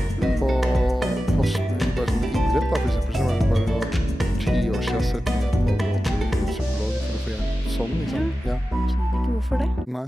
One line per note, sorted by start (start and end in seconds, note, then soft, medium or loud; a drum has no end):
0.00 0.17 F#1 medium
0.10 high conga medium
0.10 shaker medium
0.22 0.98 B1 loud
0.22 0.59 F#3 medium
0.22 0.60 B3 medium
0.22 0.60 D#4 medium
0.22 0.60 F#4 loud
0.22 0.33 F#4 medium
0.22 0.33 B4 medium
0.22 0.35 D#5 loud
0.22 kick loud
0.22 low conga medium
0.22 shaker medium
0.37 shaker medium
0.48 0.60 F#4 medium
0.48 0.59 A4 medium
0.48 high conga medium
0.63 0.82 F#3 medium
0.63 0.82 B3 medium
0.63 0.82 D#4 medium
0.63 0.82 F#4 medium
0.63 0.72 F#4 medium
0.63 0.72 A4 medium
0.63 0.74 D5 medium
0.63 finger snap loud
0.63 cross-stick loud
0.63 shaker medium
0.75 0.86 F#4 medium
0.75 0.86 B4 medium
0.75 kick medium
0.75 shaker medium
0.89 shaker medium
1.01 1.23 B1 loud
1.01 1.22 F#3 medium
1.01 1.22 B3 medium
1.01 1.22 D#4 medium
1.01 1.22 F#4 medium
1.01 1.13 B4 medium
1.01 1.15 D5 medium
1.01 1.12 D#5 medium
1.01 finger snap medium
1.01 cross-stick medium
1.01 open hi-hat loud
1.01 high conga medium
1.01 shaker medium
1.16 1.26 B4 medium
1.16 1.25 D5 medium
1.16 shaker medium
1.28 1.49 E2 loud
1.28 1.48 G3 loud
1.28 1.48 B3 medium
1.28 1.48 D4 medium
1.28 1.48 F#4 loud
1.28 kick loud
1.28 mid tom medium
1.28 low conga medium
1.28 shaker medium
1.42 1.52 G4 medium
1.42 1.52 B4 medium
1.42 mid tom medium
1.42 shaker medium
1.54 1.76 G2 medium
1.54 1.66 E4 medium
1.54 1.65 G4 medium
1.54 1.68 E5 medium
1.54 finger snap medium
1.54 cross-stick loud
1.54 high conga medium
1.54 shaker medium
1.69 1.88 G3 medium
1.69 1.88 B3 medium
1.69 1.88 D4 medium
1.69 1.88 F#4 medium
1.69 shaker medium
1.80 2.02 B1 medium
1.80 finger snap medium
1.80 kick medium
1.80 cross-stick medium
1.80 clap loud
1.80 low conga medium
1.80 shaker medium
1.96 2.05 F#4 medium
1.96 2.05 A4 medium
1.96 high conga medium
1.96 shaker medium
2.07 2.29 D2 loud
2.07 2.28 G3 medium
2.07 2.28 B3 medium
2.07 2.28 D4 medium
2.07 2.28 F#4 medium
2.07 finger snap medium
2.07 kick loud
2.07 cross-stick loud
2.07 open hi-hat medium
2.07 shaker medium
2.22 2.32 E4 medium
2.22 2.31 G4 medium
2.22 high conga medium
2.22 shaker medium
2.34 3.10 C2 loud
2.34 2.72 G3 loud
2.34 2.72 B3 medium
2.34 2.72 D4 medium
2.34 2.72 E4 loud
2.34 2.46 G4 medium
2.34 2.45 C5 medium
2.34 2.58 A5 loud
2.34 kick loud
2.34 low conga medium
2.34 shaker medium
2.49 shaker medium
2.61 2.72 G4 medium
2.61 2.72 B4 medium
2.61 high conga medium
2.75 2.94 G3 medium
2.75 2.94 B3 medium
2.75 2.94 D4 medium
2.75 2.94 E4 medium
2.75 2.85 G4 medium
2.75 2.84 B4 medium
2.75 2.86 G5 medium
2.75 finger snap medium
2.75 cross-stick loud
2.75 shaker medium
2.87 2.99 B4 medium
2.87 2.98 D5 medium
2.87 kick medium
2.87 shaker medium
3.02 shaker medium
3.14 3.57 F#1 loud
3.14 3.34 G#3 medium
3.14 3.34 A#3 medium
3.14 3.34 C#4 medium
3.14 3.34 E4 medium
3.14 3.25 C#5 medium
3.14 3.25 E5 medium
3.14 3.27 F#5 medium
3.14 open hi-hat medium
3.14 high conga medium
3.14 shaker medium
3.28 3.38 A#4 medium
3.28 3.37 D5 medium
3.28 3.40 E5 medium
3.28 shaker medium
3.40 3.61 G#3 medium
3.40 3.61 A#3 medium
3.40 3.61 C#4 medium
3.40 3.61 E4 loud
3.40 3.54 C#5 medium
3.40 kick loud
3.40 mid tom medium
3.40 low conga medium
3.40 shaker medium
3.55 3.65 A#4 medium
3.55 3.64 C#5 medium
3.55 mid tom medium
3.55 shaker medium
3.67 3.88 A#1 loud
3.67 3.78 E4 medium
3.67 3.78 A4 medium
3.67 3.80 D5 medium
3.67 high conga medium
3.67 shaker medium
3.81 4.17 G#3 medium
3.81 4.17 A#3 medium
3.81 4.17 C#4 medium
3.81 4.17 E4 medium
3.81 finger snap medium
3.81 cross-stick loud
3.81 shaker medium
3.93 4.15 C#2 loud
3.93 kick medium
3.93 clap medium
3.93 low conga medium
3.93 shaker medium
4.08 high conga medium
4.08 shaker medium
4.20 4.41 F#1 medium
4.20 4.45 G#3 medium
4.20 4.45 A#3 medium
4.20 4.45 C#4 medium
4.20 4.45 E4 medium
4.20 4.31 F#4 medium
4.20 4.31 A#4 medium
4.20 finger snap medium
4.20 kick loud
4.20 cross-stick loud
4.20 open hi-hat medium
4.20 shaker medium
4.34 high conga medium
4.34 shaker medium
4.46 5.22 B1 loud
4.46 4.84 F#3 medium
4.46 4.84 B3 medium
4.46 4.84 D#4 medium
4.46 4.85 F#4 loud
4.46 4.58 F#4 medium
4.46 4.57 B4 medium
4.46 4.60 D#5 loud
4.46 kick loud
4.46 low conga medium
4.46 shaker medium
4.62 shaker medium
4.73 4.84 F#4 medium
4.73 4.84 A4 medium
4.73 high conga medium
4.73 shaker medium
4.87 5.07 F#3 medium
4.87 5.07 B3 medium
4.87 5.07 D#4 medium
4.87 5.07 F#4 medium
4.87 4.97 F#4 medium
4.87 4.97 A4 medium
4.87 4.99 F#5 medium
4.87 finger snap medium
4.87 cross-stick loud
4.87 shaker medium
4.99 5.11 F#4 medium
4.99 5.11 B4 medium
4.99 kick medium
4.99 shaker medium
5.14 shaker medium
5.26 5.48 B1 loud
5.26 5.46 F#3 medium
5.26 5.47 B3 medium
5.26 5.47 D#4 medium
5.26 5.47 F#4 medium
5.26 5.38 B4 medium
5.26 5.37 D#5 medium
5.26 5.39 F#5 medium
5.26 finger snap medium
5.26 cross-stick loud
5.26 open hi-hat medium
5.26 high conga medium
5.26 shaker medium
5.40 5.50 B4 medium
5.40 5.50 D5 medium
5.40 shaker medium
5.53 5.74 E2 loud
5.53 5.73 G3 loud
5.53 5.73 B3 medium
5.53 5.73 D4 medium
5.53 5.73 F#4 loud
5.53 kick loud
5.53 mid tom medium
5.53 low conga medium
5.53 shaker medium
5.67 5.77 G4 medium
5.67 5.76 B4 medium
5.67 mid tom medium
5.67 shaker medium
5.79 6.01 G2 medium
5.79 5.91 E4 medium
5.79 5.90 G4 medium
5.79 5.92 E5 medium
5.79 finger snap medium
5.79 cross-stick loud
5.79 high conga medium
5.79 shaker medium
5.93 6.13 G3 medium
5.93 6.13 B3 medium
5.93 6.13 D4 medium
5.93 6.13 F#4 medium
5.93 shaker soft
6.05 6.27 B1 loud
6.05 6.45 G5 medium
6.05 finger snap medium
6.05 kick medium
6.05 cross-stick medium
6.05 clap medium
6.05 low conga medium
6.05 shaker medium
6.21 6.30 F#4 medium
6.21 6.29 A4 medium
6.21 high conga medium
6.21 shaker medium
6.32 6.54 D2 medium
6.32 6.53 G3 medium
6.32 6.53 B3 medium
6.32 6.53 D4 medium
6.32 6.53 F#4 medium
6.32 finger snap medium
6.32 kick loud
6.32 cross-stick loud
6.32 open hi-hat medium
6.32 shaker medium
6.47 6.57 E4 medium
6.47 6.56 G4 medium
6.47 high conga medium
6.47 shaker medium
6.59 7.35 C2 loud
6.59 6.79 G3 medium
6.59 6.79 B3 medium
6.59 6.79 D4 medium
6.59 6.80 E4 loud
6.59 6.72 D5 loud
6.59 downlifter medium
6.87 6.99 C5 medium
7.00 7.19 G3 medium
7.00 7.19 B3 medium
7.00 7.19 D4 medium
7.00 7.19 E4 medium
7.00 7.11 D5 medium
7.39 7.81 F#1 loud
7.39 7.59 G#3 medium
7.39 7.59 A#3 medium
7.39 7.59 C#4 medium
7.39 7.59 E4 medium
7.39 7.52 E5 medium
7.65 8.03 G#3 medium
7.65 8.03 A#3 medium
7.65 8.03 C#4 medium
7.65 8.03 E4 loud
7.92 8.13 A#1 medium
8.06 8.25 G#3 medium
8.06 8.25 A#3 medium
8.06 8.25 C#4 medium
8.06 8.25 E4 medium
8.18 8.40 C#2 loud
8.45 8.66 F#1 medium
8.45 8.58 F#5 medium
8.71 9.47 B1 loud
8.71 8.91 F#3 medium
8.71 8.92 B3 medium
8.71 8.92 D#4 medium
8.71 8.92 F#4 loud
8.71 8.84 B5 medium
8.99 9.11 A5 medium
9.12 9.31 F#3 medium
9.12 9.31 B3 medium
9.12 9.31 D#4 medium
9.12 9.31 F#4 medium
9.12 9.23 B5 medium
9.51 9.72 B1 medium
9.51 9.71 F#3 medium
9.51 9.71 B3 medium
9.51 9.71 D#4 medium
9.51 9.71 F#4 medium
9.51 9.64 A5 medium
9.77 9.86 E2 loud
9.77 9.86 G3 medium
9.77 9.86 B3 medium
9.77 9.86 D4 medium
9.77 9.86 F#4 loud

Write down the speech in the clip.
Mm. på, på i bare sånn idrett, da, for eksempel, så var det bare å for ti år siden sett ned på å gå til en idrettspsykolog for å få hjelp sånn, ikke sant? Ja. Skjønner ikke hvorfor det. Nei.